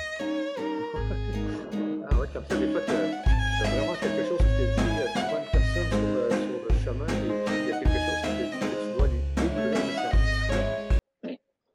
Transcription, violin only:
Already playing: D#5
0.19 C#5
0.58 A#4
0.96 G#4
2.70 C#5
2.87 E5
3.12 F#5
3.25 G#5
3.32 A5
3.39 G#5
3.64 E5
3.94 D#5
4.02 C#5
4.24 C5
4.40 C#5
4.77 G#5
5.16 F#5
5.29 E5
5.40 E5
5.53 D#5
5.92 C5
7.29 C5
7.47 D#5
7.73 F#5
7.86 G#5
8.23 E5
8.52 D#5
8.61 C5
9.55 C#5
9.73 E5
9.97 F#5
10.11 D#5
10.49 C#5

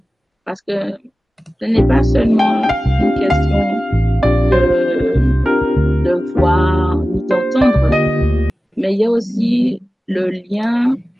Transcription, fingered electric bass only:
1.78 A#1
2.24 muted fingered electric bass stroke
2.70 muted fingered electric bass stroke
2.86 C2
3.16 muted fingered electric bass stroke
3.31 D2
3.92 A1
4.24 A#1
4.70 muted fingered electric bass stroke
5.00 muted fingered electric bass stroke
5.15 C2
5.61 muted fingered electric bass stroke
5.76 D2
6.38 D#2
7.15 muted fingered electric bass stroke
7.61 muted fingered electric bass stroke
7.76 C2
8.06 muted fingered electric bass stroke
8.21 D2

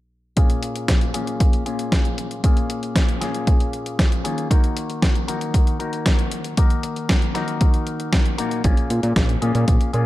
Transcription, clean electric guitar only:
0.36 A#2 A#3 C#4 F4 G#4
1.14 A#2 A#3 C#4 F4 G#4
1.66 A#2 A#3 C#4 F4 G#4
2.43 A#2 A#3 C#4 F4 G#4
3.21 A#2 A#3 C#4 F4 G#4
4.24 D#3 A#3 C#4 F4 G#4
4.50 D#3 A#3 D#4 F#4 A#4
5.28 D#3 A#3 D#4 F#4 A#4
5.79 D#3 A#3 D#4 F#4 A#4
6.57 D#3 A#3 D#4 F#4 A#4
7.35 D#3 A#3 D#4 F#4 A#4
8.38 A#2 A#3 D#4 F#4 A#4
8.64 A#2 A#3 C#4 F4 G#4
9.42 A#2 A#3 C#4 F4 G#4
9.93 A#2 A#3 C#4 F4 G#4

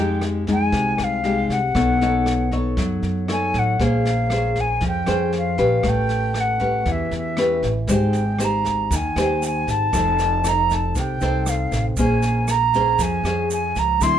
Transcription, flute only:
Already playing: G5
0.52 G#5
1.03 F5
1.52 F#5
3.32 G#5
3.58 F#5
3.83 F5
4.60 G#5
4.87 G5
5.38 F5
5.88 G5
6.40 F#5
6.91 E5
7.17 E5
7.93 G5
8.44 A#5
8.95 G#5
9.46 G#5
9.70 A5
10.48 A#5
10.73 A5
10.99 G5
11.49 F5
11.99 G#5
12.50 A#5
13.02 G#5
13.52 G#5
13.79 A#5
14.02 C6

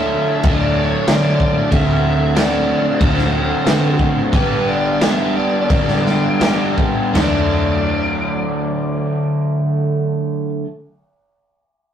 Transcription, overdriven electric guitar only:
Already playing: D3 F#3 A3 D4
0.43 D3 F#3 A3 D4
1.07 D3 F#3 A3 D4
1.71 D3 A3 C4 F#4
2.35 D3 A3 C4 F#4
2.99 D3 A3 C4 F#4
3.65 D3 A3 C4 F#4
4.32 G2 D3 G3 B3 D4 G4
5.00 G3 B3 D4 G4
5.69 G2 D3 G3 B3 D4 G4
6.40 G3 B3 D4 G4
7.13 D3 F#3 A3
7.17 D4

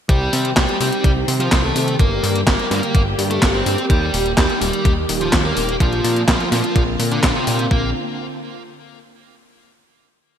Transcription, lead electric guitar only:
0.09 G3 G4
0.56 G3 G4
0.80 G3 G4
1.40 F3 F4
1.64 A3 A4
2.00 A#3 A#4
2.47 A#3 A#4
2.71 A#3 A#4
3.31 A3 A4
3.54 C4 C5
3.90 G3 G4
4.37 G3 G4
4.61 G3 G4
5.21 F3 F4
5.45 A#3 A#4
5.80 F3 F4
6.28 F3 F4
6.52 F3 F4
7.12 D3 D4
7.35 C3 C4
7.71 A#3

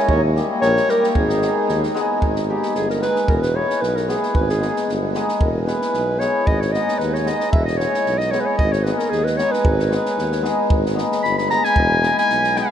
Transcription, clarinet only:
0.10 C#5
0.62 C#5
0.90 A#4
1.09 A#4
1.16 G#4
2.49 G4
2.76 G#4
2.90 A#4
3.03 B4
3.29 A#4
3.42 B4
3.56 C#5
3.82 B4
3.96 A#4
4.09 G#4
4.36 B4
4.50 G#4
5.40 A#4
5.66 B4
6.20 C#5
6.47 D#5
6.61 C#5
6.73 D#5
6.99 B4
7.13 C#5 D#5
7.27 D#5
7.52 E5
7.66 D#5
7.77 C#5
8.18 D#5
8.31 C#5
8.40 B4
8.46 C#5
8.58 D#5
8.72 C#5
8.84 B4
8.98 A#4
9.10 G#4
9.24 B4
9.37 C#5
9.52 B4
11.23 B5
11.38 B5
11.50 A#5
11.64 G#5
12.19 G#5
12.58 D#5

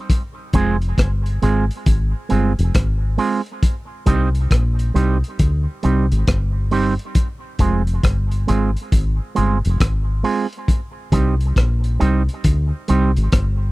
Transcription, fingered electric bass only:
0.54 F1
0.98 G1
1.43 G#1
1.87 G#1
2.31 G1
2.59 F1
2.75 G#1
4.07 C2
4.51 A#1
4.95 C2
5.40 D2
5.85 C2
6.12 G#1
6.28 G1
7.60 F1
8.04 G1
8.49 G#1
8.93 G#1
9.38 G1
9.65 F1
9.81 G#1
11.12 C2
11.57 A#1
12.02 C2
12.45 D2
12.90 C2
13.17 G#1
13.33 G1

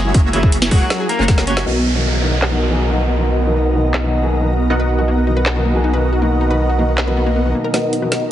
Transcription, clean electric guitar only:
Already playing: G#3 G#4
0.33 E3 E4
0.71 F#3 F#4
1.09 A#3 A#4
1.47 C#4 C#5

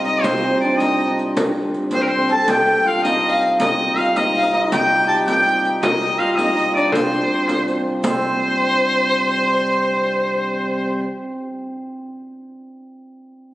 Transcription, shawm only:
0.04 D#5
0.22 C5
0.61 D5
0.79 D#5
1.94 C5
2.02 A#4
2.08 C5
2.32 A5
2.50 G5
2.87 F5
3.03 D#5
3.60 D#5
3.97 F5
4.17 D#5
4.54 D#5
4.73 G5
5.08 A5
5.27 G5
5.83 D#5
6.19 F5
6.33 D#5 F5
6.75 D5
6.92 C5
8.06 C5

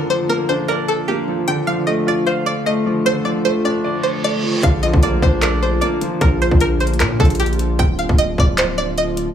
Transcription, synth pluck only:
0.10 C5
0.29 A#4
0.49 C5
0.68 A#4
0.88 A4
1.08 G4
1.48 G5
1.67 F5
1.87 D#5
2.08 D5
2.26 C5
2.46 D5
2.66 D#5
3.06 C5
3.25 D5
3.45 C5
3.65 D5
4.03 C5
4.24 D5
4.63 F5
4.83 D#5
5.03 D5
5.23 C5
5.42 A#4
5.62 C5
5.81 D5
6.21 A#4
6.42 C5
6.61 A#4
6.80 C5
7.00 A#4
7.20 A4
7.40 G4
7.79 G5
7.99 F5
8.18 D#5
8.40 D5
8.58 C5
8.78 D5
8.98 D#5

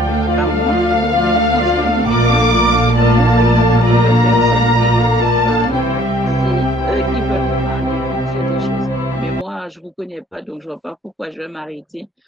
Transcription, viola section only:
0.09 A3 D4
0.29 F3 F4
0.49 A3 D4
0.72 F3 F4
0.92 A3 D4
1.14 F3 F4
1.37 A3 D4
1.61 F3 F4
1.84 A3 D4
2.08 A3 F4
2.31 A#3 D4
2.52 A3 F4
2.73 A#3 D4
2.96 A3 F4
3.17 A#3 D4
3.39 A3 F4
3.60 A#3 D4
3.83 A3 F4
4.06 A#3 D4
4.29 A3 F4
4.51 A#3 D4
4.75 A3 F4
4.99 A#3 D4
5.22 A3 F4
5.47 A#3 D4
5.73 E3 E4
5.99 G3 C4
6.26 E3 E4
6.53 G3 C4
6.80 E3 E4
7.07 G3 C4
7.33 E3 E4
7.59 G3 C4
7.85 E3 E4
8.10 G3 C4
8.36 E3 E4
8.62 G3 C4
8.88 E3 E4
9.14 G3 C4

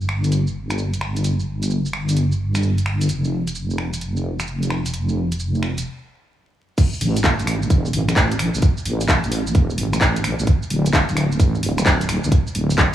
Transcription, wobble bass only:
Already playing: G1
3.09 F1
7.01 A1
7.40 A1
7.70 E1
7.93 A1
8.16 A1
8.55 A1
8.85 A1
9.24 A1
9.55 E1
9.78 A1
10.01 A1
10.40 A1
10.70 D1
11.09 D1
11.40 A1
11.63 D1
11.86 D1
12.24 D1
12.55 D1

